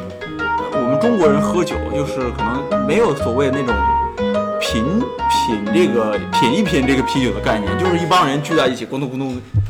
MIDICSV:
0, 0, Header, 1, 5, 480
1, 0, Start_track
1, 0, Key_signature, 5, "major"
1, 0, Tempo, 329128
1, 382, Time_signature, 6, 3, 24, 8
1, 12656, End_track
2, 0, Start_track
2, 0, Title_t, "Mandolin"
2, 0, Program_c, 0, 25
2, 309, Note_on_c, 0, 68, 67
2, 567, Note_on_c, 0, 70, 81
2, 613, Note_off_c, 0, 68, 0
2, 817, Note_off_c, 0, 70, 0
2, 843, Note_on_c, 0, 71, 78
2, 1049, Note_off_c, 0, 71, 0
2, 1054, Note_on_c, 0, 75, 107
2, 1501, Note_off_c, 0, 75, 0
2, 1507, Note_on_c, 0, 73, 84
2, 1760, Note_off_c, 0, 73, 0
2, 1783, Note_on_c, 0, 75, 87
2, 2241, Note_off_c, 0, 75, 0
2, 2247, Note_on_c, 0, 72, 72
2, 2485, Note_on_c, 0, 68, 90
2, 2514, Note_off_c, 0, 72, 0
2, 3012, Note_off_c, 0, 68, 0
2, 3217, Note_on_c, 0, 68, 78
2, 3470, Note_off_c, 0, 68, 0
2, 3479, Note_on_c, 0, 70, 88
2, 3703, Note_off_c, 0, 70, 0
2, 3709, Note_on_c, 0, 71, 80
2, 3934, Note_off_c, 0, 71, 0
2, 3958, Note_on_c, 0, 75, 101
2, 4413, Note_off_c, 0, 75, 0
2, 4434, Note_on_c, 0, 73, 85
2, 4652, Note_off_c, 0, 73, 0
2, 4658, Note_on_c, 0, 75, 80
2, 5143, Note_off_c, 0, 75, 0
2, 5149, Note_on_c, 0, 73, 94
2, 5363, Note_off_c, 0, 73, 0
2, 5368, Note_on_c, 0, 70, 97
2, 5896, Note_off_c, 0, 70, 0
2, 6089, Note_on_c, 0, 71, 99
2, 6326, Note_off_c, 0, 71, 0
2, 6331, Note_on_c, 0, 75, 101
2, 6698, Note_off_c, 0, 75, 0
2, 6724, Note_on_c, 0, 75, 69
2, 6773, Note_off_c, 0, 75, 0
2, 6779, Note_on_c, 0, 73, 113
2, 7291, Note_off_c, 0, 73, 0
2, 7297, Note_on_c, 0, 71, 71
2, 7533, Note_off_c, 0, 71, 0
2, 7564, Note_on_c, 0, 70, 84
2, 8022, Note_off_c, 0, 70, 0
2, 8033, Note_on_c, 0, 68, 70
2, 8260, Note_on_c, 0, 73, 94
2, 8285, Note_off_c, 0, 68, 0
2, 8939, Note_on_c, 0, 68, 75
2, 8941, Note_off_c, 0, 73, 0
2, 9209, Note_off_c, 0, 68, 0
2, 9225, Note_on_c, 0, 70, 90
2, 9457, Note_off_c, 0, 70, 0
2, 9463, Note_on_c, 0, 71, 87
2, 9692, Note_off_c, 0, 71, 0
2, 9706, Note_on_c, 0, 73, 110
2, 9950, Note_on_c, 0, 66, 81
2, 9955, Note_off_c, 0, 73, 0
2, 10181, Note_off_c, 0, 66, 0
2, 10196, Note_on_c, 0, 70, 59
2, 10420, Note_off_c, 0, 70, 0
2, 10426, Note_on_c, 0, 71, 74
2, 11594, Note_off_c, 0, 71, 0
2, 11942, Note_on_c, 0, 74, 90
2, 12407, Note_off_c, 0, 74, 0
2, 12413, Note_on_c, 0, 73, 100
2, 12639, Note_off_c, 0, 73, 0
2, 12656, End_track
3, 0, Start_track
3, 0, Title_t, "Nylon-string guitar"
3, 0, Program_c, 1, 24
3, 132, Note_on_c, 1, 66, 40
3, 140, Note_on_c, 1, 71, 44
3, 145, Note_on_c, 1, 75, 52
3, 325, Note_off_c, 1, 66, 0
3, 330, Note_off_c, 1, 71, 0
3, 332, Note_off_c, 1, 75, 0
3, 382, Note_on_c, 1, 51, 65
3, 614, Note_on_c, 1, 63, 45
3, 634, Note_on_c, 1, 68, 45
3, 637, Note_on_c, 1, 70, 58
3, 848, Note_off_c, 1, 68, 0
3, 852, Note_off_c, 1, 63, 0
3, 857, Note_off_c, 1, 70, 0
3, 858, Note_off_c, 1, 51, 0
3, 868, Note_on_c, 1, 63, 40
3, 868, Note_on_c, 1, 68, 48
3, 875, Note_on_c, 1, 70, 55
3, 1085, Note_on_c, 1, 58, 67
3, 1258, Note_off_c, 1, 68, 0
3, 1261, Note_off_c, 1, 63, 0
3, 1264, Note_off_c, 1, 70, 0
3, 1341, Note_on_c, 1, 63, 70
3, 1351, Note_on_c, 1, 68, 53
3, 1357, Note_on_c, 1, 70, 65
3, 1566, Note_off_c, 1, 58, 0
3, 1581, Note_off_c, 1, 68, 0
3, 1588, Note_off_c, 1, 63, 0
3, 1599, Note_on_c, 1, 68, 46
3, 1603, Note_off_c, 1, 70, 0
3, 1606, Note_on_c, 1, 63, 53
3, 1620, Note_on_c, 1, 70, 49
3, 1779, Note_off_c, 1, 68, 0
3, 1784, Note_off_c, 1, 63, 0
3, 1792, Note_off_c, 1, 70, 0
3, 1814, Note_on_c, 1, 56, 70
3, 2087, Note_on_c, 1, 63, 42
3, 2096, Note_on_c, 1, 68, 41
3, 2106, Note_on_c, 1, 72, 43
3, 2288, Note_off_c, 1, 56, 0
3, 2288, Note_off_c, 1, 63, 0
3, 2288, Note_off_c, 1, 68, 0
3, 2301, Note_off_c, 1, 72, 0
3, 2304, Note_on_c, 1, 63, 53
3, 2308, Note_on_c, 1, 68, 50
3, 2319, Note_on_c, 1, 72, 55
3, 2544, Note_on_c, 1, 51, 59
3, 2693, Note_off_c, 1, 63, 0
3, 2693, Note_off_c, 1, 68, 0
3, 2702, Note_off_c, 1, 72, 0
3, 2777, Note_on_c, 1, 63, 65
3, 2787, Note_on_c, 1, 68, 63
3, 2792, Note_on_c, 1, 72, 73
3, 2986, Note_off_c, 1, 63, 0
3, 3001, Note_off_c, 1, 72, 0
3, 3004, Note_on_c, 1, 63, 54
3, 3009, Note_off_c, 1, 68, 0
3, 3010, Note_off_c, 1, 51, 0
3, 3019, Note_on_c, 1, 72, 49
3, 3026, Note_on_c, 1, 68, 46
3, 3194, Note_off_c, 1, 63, 0
3, 3203, Note_off_c, 1, 72, 0
3, 3207, Note_off_c, 1, 68, 0
3, 3263, Note_on_c, 1, 49, 72
3, 3512, Note_on_c, 1, 61, 49
3, 3521, Note_on_c, 1, 68, 61
3, 3524, Note_on_c, 1, 64, 41
3, 3722, Note_off_c, 1, 61, 0
3, 3727, Note_off_c, 1, 49, 0
3, 3734, Note_off_c, 1, 64, 0
3, 3735, Note_off_c, 1, 68, 0
3, 3740, Note_on_c, 1, 61, 49
3, 3750, Note_on_c, 1, 68, 56
3, 3754, Note_on_c, 1, 64, 48
3, 3938, Note_on_c, 1, 56, 49
3, 4126, Note_off_c, 1, 61, 0
3, 4132, Note_off_c, 1, 64, 0
3, 4133, Note_off_c, 1, 68, 0
3, 4228, Note_on_c, 1, 61, 64
3, 4231, Note_on_c, 1, 64, 64
3, 4241, Note_on_c, 1, 68, 75
3, 4413, Note_off_c, 1, 61, 0
3, 4421, Note_off_c, 1, 68, 0
3, 4422, Note_off_c, 1, 56, 0
3, 4422, Note_off_c, 1, 64, 0
3, 4431, Note_on_c, 1, 61, 43
3, 4438, Note_on_c, 1, 68, 58
3, 4442, Note_on_c, 1, 64, 36
3, 4624, Note_off_c, 1, 61, 0
3, 4629, Note_off_c, 1, 64, 0
3, 4629, Note_off_c, 1, 68, 0
3, 4654, Note_on_c, 1, 54, 59
3, 4909, Note_on_c, 1, 68, 47
3, 4915, Note_on_c, 1, 66, 39
3, 4923, Note_on_c, 1, 70, 52
3, 5144, Note_off_c, 1, 54, 0
3, 5147, Note_off_c, 1, 68, 0
3, 5152, Note_off_c, 1, 66, 0
3, 5161, Note_off_c, 1, 70, 0
3, 5168, Note_on_c, 1, 68, 50
3, 5169, Note_on_c, 1, 66, 52
3, 5178, Note_on_c, 1, 70, 49
3, 5409, Note_on_c, 1, 49, 48
3, 5561, Note_off_c, 1, 68, 0
3, 5564, Note_off_c, 1, 66, 0
3, 5569, Note_off_c, 1, 70, 0
3, 5637, Note_on_c, 1, 66, 60
3, 5647, Note_on_c, 1, 68, 57
3, 5657, Note_on_c, 1, 70, 64
3, 5849, Note_off_c, 1, 66, 0
3, 5861, Note_off_c, 1, 68, 0
3, 5866, Note_on_c, 1, 66, 49
3, 5871, Note_off_c, 1, 70, 0
3, 5878, Note_on_c, 1, 68, 36
3, 5883, Note_off_c, 1, 49, 0
3, 5888, Note_on_c, 1, 70, 58
3, 6064, Note_off_c, 1, 66, 0
3, 6071, Note_off_c, 1, 68, 0
3, 6077, Note_off_c, 1, 70, 0
3, 6105, Note_on_c, 1, 56, 56
3, 6350, Note_on_c, 1, 68, 50
3, 6360, Note_on_c, 1, 71, 50
3, 6366, Note_on_c, 1, 70, 47
3, 6575, Note_off_c, 1, 68, 0
3, 6581, Note_off_c, 1, 70, 0
3, 6592, Note_off_c, 1, 56, 0
3, 6592, Note_on_c, 1, 68, 49
3, 6599, Note_off_c, 1, 71, 0
3, 6599, Note_on_c, 1, 70, 52
3, 6617, Note_on_c, 1, 71, 46
3, 6842, Note_on_c, 1, 51, 61
3, 6995, Note_off_c, 1, 68, 0
3, 6999, Note_off_c, 1, 70, 0
3, 7010, Note_off_c, 1, 71, 0
3, 7079, Note_on_c, 1, 68, 62
3, 7087, Note_on_c, 1, 71, 69
3, 7088, Note_on_c, 1, 70, 62
3, 7279, Note_off_c, 1, 68, 0
3, 7286, Note_off_c, 1, 70, 0
3, 7288, Note_off_c, 1, 71, 0
3, 7296, Note_on_c, 1, 68, 48
3, 7302, Note_on_c, 1, 70, 45
3, 7308, Note_on_c, 1, 71, 50
3, 7321, Note_off_c, 1, 51, 0
3, 7500, Note_off_c, 1, 68, 0
3, 7503, Note_off_c, 1, 70, 0
3, 7505, Note_off_c, 1, 71, 0
3, 7553, Note_on_c, 1, 49, 66
3, 7786, Note_on_c, 1, 61, 53
3, 7792, Note_on_c, 1, 64, 45
3, 7801, Note_on_c, 1, 68, 55
3, 8028, Note_off_c, 1, 61, 0
3, 8032, Note_off_c, 1, 64, 0
3, 8036, Note_off_c, 1, 49, 0
3, 8039, Note_off_c, 1, 68, 0
3, 8042, Note_on_c, 1, 61, 51
3, 8055, Note_on_c, 1, 64, 46
3, 8056, Note_on_c, 1, 68, 60
3, 8276, Note_on_c, 1, 56, 62
3, 8441, Note_off_c, 1, 61, 0
3, 8444, Note_off_c, 1, 64, 0
3, 8447, Note_off_c, 1, 68, 0
3, 8550, Note_on_c, 1, 61, 60
3, 8561, Note_on_c, 1, 64, 64
3, 8569, Note_on_c, 1, 68, 63
3, 8745, Note_off_c, 1, 61, 0
3, 8755, Note_off_c, 1, 56, 0
3, 8756, Note_off_c, 1, 64, 0
3, 8762, Note_on_c, 1, 61, 47
3, 8772, Note_off_c, 1, 68, 0
3, 8773, Note_on_c, 1, 64, 42
3, 8789, Note_on_c, 1, 68, 55
3, 8952, Note_off_c, 1, 61, 0
3, 8959, Note_off_c, 1, 64, 0
3, 8968, Note_off_c, 1, 68, 0
3, 8996, Note_on_c, 1, 54, 57
3, 9247, Note_on_c, 1, 64, 40
3, 9257, Note_on_c, 1, 66, 48
3, 9271, Note_on_c, 1, 70, 52
3, 9467, Note_off_c, 1, 64, 0
3, 9471, Note_off_c, 1, 66, 0
3, 9473, Note_off_c, 1, 54, 0
3, 9484, Note_off_c, 1, 70, 0
3, 9485, Note_on_c, 1, 64, 52
3, 9488, Note_on_c, 1, 66, 53
3, 9502, Note_on_c, 1, 70, 57
3, 9696, Note_on_c, 1, 49, 56
3, 9879, Note_off_c, 1, 64, 0
3, 9882, Note_off_c, 1, 66, 0
3, 9890, Note_off_c, 1, 70, 0
3, 9972, Note_on_c, 1, 64, 65
3, 9977, Note_on_c, 1, 66, 59
3, 9988, Note_on_c, 1, 70, 71
3, 10185, Note_off_c, 1, 49, 0
3, 10191, Note_off_c, 1, 64, 0
3, 10194, Note_off_c, 1, 66, 0
3, 10203, Note_off_c, 1, 70, 0
3, 10209, Note_on_c, 1, 66, 40
3, 10212, Note_on_c, 1, 64, 42
3, 10221, Note_on_c, 1, 70, 49
3, 10396, Note_off_c, 1, 64, 0
3, 10399, Note_off_c, 1, 66, 0
3, 10404, Note_off_c, 1, 70, 0
3, 10417, Note_on_c, 1, 59, 61
3, 10708, Note_off_c, 1, 59, 0
3, 10712, Note_on_c, 1, 68, 49
3, 10714, Note_on_c, 1, 71, 46
3, 10727, Note_on_c, 1, 75, 59
3, 10906, Note_off_c, 1, 68, 0
3, 10919, Note_off_c, 1, 71, 0
3, 10919, Note_off_c, 1, 75, 0
3, 10924, Note_on_c, 1, 68, 52
3, 10936, Note_on_c, 1, 71, 45
3, 10939, Note_on_c, 1, 75, 59
3, 11186, Note_on_c, 1, 54, 63
3, 11323, Note_off_c, 1, 68, 0
3, 11331, Note_off_c, 1, 71, 0
3, 11331, Note_off_c, 1, 75, 0
3, 11420, Note_on_c, 1, 68, 65
3, 11431, Note_on_c, 1, 71, 51
3, 11435, Note_on_c, 1, 75, 70
3, 11624, Note_off_c, 1, 71, 0
3, 11631, Note_off_c, 1, 68, 0
3, 11640, Note_off_c, 1, 75, 0
3, 11641, Note_on_c, 1, 71, 45
3, 11648, Note_on_c, 1, 68, 41
3, 11656, Note_off_c, 1, 54, 0
3, 11658, Note_on_c, 1, 75, 53
3, 11836, Note_off_c, 1, 71, 0
3, 11840, Note_off_c, 1, 68, 0
3, 11846, Note_off_c, 1, 75, 0
3, 11880, Note_on_c, 1, 59, 61
3, 12151, Note_on_c, 1, 66, 41
3, 12152, Note_off_c, 1, 59, 0
3, 12158, Note_on_c, 1, 71, 51
3, 12168, Note_on_c, 1, 74, 45
3, 12370, Note_off_c, 1, 71, 0
3, 12376, Note_off_c, 1, 66, 0
3, 12382, Note_off_c, 1, 74, 0
3, 12390, Note_on_c, 1, 71, 44
3, 12393, Note_on_c, 1, 66, 51
3, 12400, Note_on_c, 1, 74, 56
3, 12607, Note_on_c, 1, 54, 57
3, 12656, Note_off_c, 1, 54, 0
3, 12656, Note_off_c, 1, 66, 0
3, 12656, Note_off_c, 1, 71, 0
3, 12656, Note_off_c, 1, 74, 0
3, 12656, End_track
4, 0, Start_track
4, 0, Title_t, "Mandolin"
4, 0, Program_c, 2, 25
4, 10917, Note_on_c, 2, 63, 57
4, 11168, Note_off_c, 2, 63, 0
4, 11182, Note_on_c, 2, 66, 80
4, 11439, Note_off_c, 2, 66, 0
4, 11444, Note_on_c, 2, 68, 116
4, 11871, Note_off_c, 2, 68, 0
4, 12656, End_track
5, 0, Start_track
5, 0, Title_t, "Upright bass"
5, 0, Program_c, 3, 32
5, 377, Note_on_c, 3, 39, 80
5, 847, Note_off_c, 3, 39, 0
5, 1094, Note_on_c, 3, 34, 90
5, 1563, Note_off_c, 3, 34, 0
5, 1804, Note_on_c, 3, 32, 104
5, 2274, Note_off_c, 3, 32, 0
5, 2524, Note_on_c, 3, 39, 95
5, 2992, Note_off_c, 3, 39, 0
5, 3234, Note_on_c, 3, 37, 77
5, 3703, Note_off_c, 3, 37, 0
5, 3968, Note_on_c, 3, 32, 95
5, 4433, Note_off_c, 3, 32, 0
5, 4666, Note_on_c, 3, 42, 86
5, 5141, Note_off_c, 3, 42, 0
5, 5393, Note_on_c, 3, 37, 94
5, 5867, Note_off_c, 3, 37, 0
5, 6129, Note_on_c, 3, 44, 76
5, 6599, Note_off_c, 3, 44, 0
5, 6835, Note_on_c, 3, 39, 98
5, 7309, Note_off_c, 3, 39, 0
5, 7550, Note_on_c, 3, 37, 79
5, 8025, Note_off_c, 3, 37, 0
5, 8257, Note_on_c, 3, 32, 92
5, 8733, Note_off_c, 3, 32, 0
5, 8983, Note_on_c, 3, 42, 93
5, 9457, Note_off_c, 3, 42, 0
5, 9711, Note_on_c, 3, 37, 107
5, 10184, Note_off_c, 3, 37, 0
5, 10441, Note_on_c, 3, 35, 108
5, 10914, Note_off_c, 3, 35, 0
5, 11168, Note_on_c, 3, 42, 87
5, 11640, Note_off_c, 3, 42, 0
5, 12656, End_track
0, 0, End_of_file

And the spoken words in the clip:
呃我们中国人喝酒就是可能没有所谓那种品品这个品一品这个啤酒的概念，就是一帮人聚在一起咕咚咕咚，